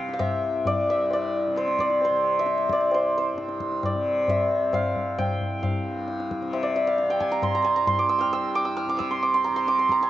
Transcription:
Already playing: tanpura C2 G2 C3, santur C5 F5 G5
0.09 tabla te
0.14 santur F5
0.19 santur E5, tabla na, tabla ge
0.24 tanpura C2
0.65 santur D5, tabla tin, tabla ge
0.87 tanpura G2, santur E5
1.11 santur D5, tabla na
1.47 tanpura C3
1.56 santur C5, tabla te
1.68 tabla te
1.79 santur D5, tabla ke
1.90 tabla te
2.01 santur C5, tabla tin
2.10 tanpura C3
2.24 tabla na
2.39 santur E5
2.46 tabla te
2.58 tabla te
2.69 tanpura C2, santur D5, tabla ke
2.81 tabla te
2.91 santur C5, tabla na
3.18 santur C5
3.33 tanpura G2
3.38 tabla te
3.49 tabla te
3.60 tabla ke
3.72 tabla te
3.83 santur D5, tabla na, tabla ge
3.94 tanpura C3
4.28 santur E5, tabla tin, tabla ge
4.57 tanpura C3
4.73 santur F5, tabla na, tabla ge
4.96 tabla ge
5.18 tanpura C2, santur G5, tabla na, tabla ge
5.41 tabla ge
5.63 santur F5, tabla tin, tabla ge
5.79 tanpura G2
6.08 tabla te
6.20 tabla te
6.31 tabla ke
6.41 tanpura C3, tabla te
6.53 santur E5, tabla na
6.63 santur D5
6.76 santur E5
6.87 santur F5
6.98 tabla te
7.02 tanpura C3
7.10 santur G5, tabla te
7.20 santur G#5, tabla ke
7.31 santur A#5, tabla te
7.42 santur C6, tabla na, tabla ge
7.55 santur A#5
7.62 tanpura C2, santur G#5 A#5
7.76 santur A#5
7.87 santur C6, tabla tin, tabla ge
7.99 santur D6
8.09 santur E6
8.18 santur G5 F6
8.25 tanpura G2
8.33 santur E6, tabla na
8.55 santur D6
8.65 santur E6
8.77 santur F6, tabla te
8.85 tanpura C3, tabla te
8.89 santur D6
8.97 santur E6 F6, tabla ke
9.11 santur C6, tabla te
9.22 santur D6, tabla tin
9.34 santur C6
9.44 tanpura C3, santur A#5
9.56 santur C6
9.67 santur D6, tabla te
9.78 santur C6, tabla te
9.89 santur A#5, tabla ke
10.01 santur G#5, tabla te

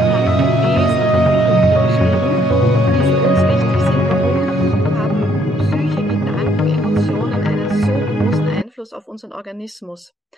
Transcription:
Already playing: string machine A#2 C#3 F#3 F#4 A#4, soft synth lead D#5, synth texture D#6
0.02 synth arpeggio sound A#2
0.14 synth arpeggio sound A#2
0.26 synth arpeggio sound F#2, soft synth lead E5
0.39 synth arpeggio sound C#3
0.64 synth arpeggio sound F#3
0.76 synth arpeggio sound F#2, soft synth lead D#5
0.89 synth arpeggio sound A#2
1.02 synth arpeggio sound A#2
1.14 synth arpeggio sound F#2
1.26 synth arpeggio sound C#3
1.33 string machine G#4
1.51 synth arpeggio sound F#3
1.63 synth arpeggio sound F#2
1.75 synth arpeggio sound A#2, soft synth lead C#5
1.88 synth arpeggio sound A#2
2.01 synth arpeggio sound F#2
2.13 synth arpeggio sound C#3
2.38 synth arpeggio sound F#3
2.50 synth arpeggio sound F#2, soft synth lead B4
2.63 synth arpeggio sound A#2
2.75 synth arpeggio sound A#2, soft synth lead C#5
2.87 synth arpeggio sound F#2
3.00 synth arpeggio sound C#3
3.24 synth arpeggio sound F#3, soft synth lead D#5
3.37 synth arpeggio sound F#2
3.49 synth arpeggio sound A#2, soft synth lead C#5
3.62 synth arpeggio sound A#2
3.74 synth arpeggio sound F#2
3.86 synth arpeggio sound C#3
3.99 synth arpeggio sound F#2
4.11 synth arpeggio sound F#3
4.23 synth arpeggio sound F#2
4.36 synth arpeggio sound C#3
4.48 synth arpeggio sound C#4
4.61 synth arpeggio sound F#2
4.73 synth arpeggio sound G#2, string machine D#3
4.85 synth arpeggio sound D#3, string machine B3
4.93 string machine G#3
5.10 synth arpeggio sound G#3
5.23 synth arpeggio sound G#2
5.35 synth arpeggio sound C#3
5.48 synth arpeggio sound B2
5.60 synth arpeggio sound G#2
5.72 synth arpeggio sound D#3
5.77 string machine B4
5.97 synth arpeggio sound G#3
6.09 synth arpeggio sound G#2
6.22 synth arpeggio sound C#3
6.34 synth arpeggio sound B2
6.46 synth arpeggio sound G#2
6.59 synth arpeggio sound D#3
6.84 synth arpeggio sound G#3
6.96 synth arpeggio sound G#2
7.09 synth arpeggio sound C#3
7.21 synth arpeggio sound B2
7.33 synth arpeggio sound G#2
7.46 synth arpeggio sound D#3
7.70 synth arpeggio sound G#3
7.83 synth arpeggio sound G#2
7.95 synth arpeggio sound C#3
8.08 synth arpeggio sound B2
8.20 synth arpeggio sound G#2
8.32 synth arpeggio sound D#3
8.57 synth arpeggio sound G#3

